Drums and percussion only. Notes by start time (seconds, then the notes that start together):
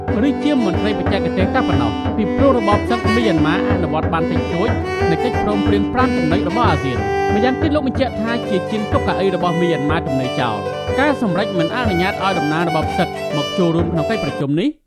0.08 frame drum
0.57 frame drum
0.74 frame drum
1.06 frame drum
1.40 frame drum
1.56 frame drum
1.72 frame drum
2.05 frame drum
2.38 frame drum
2.55 frame drum
2.72 frame drum
3.04 frame drum
3.21 frame drum
3.37 frame drum
3.70 frame drum
3.87 frame drum
4.03 frame drum
4.36 frame drum
4.51 frame drum
4.68 frame drum
5.01 frame drum
5.34 frame drum
5.50 frame drum
5.66 frame drum
5.99 frame drum
6.31 frame drum
6.48 frame drum
6.64 frame drum
6.96 frame drum
7.12 frame drum
7.29 frame drum
7.62 frame drum
7.95 frame drum
8.43 frame drum
8.60 frame drum
8.76 frame drum
8.92 frame drum
9.41 frame drum
9.57 frame drum
9.74 frame drum
9.89 frame drum
10.38 frame drum
10.55 frame drum
10.71 frame drum
10.87 frame drum
11.04 frame drum
11.36 frame drum
11.69 frame drum
11.85 frame drum
12.34 frame drum
12.50 frame drum
12.66 frame drum
12.82 frame drum
13.30 frame drum
13.46 frame drum
13.63 frame drum
13.79 frame drum
14.27 frame drum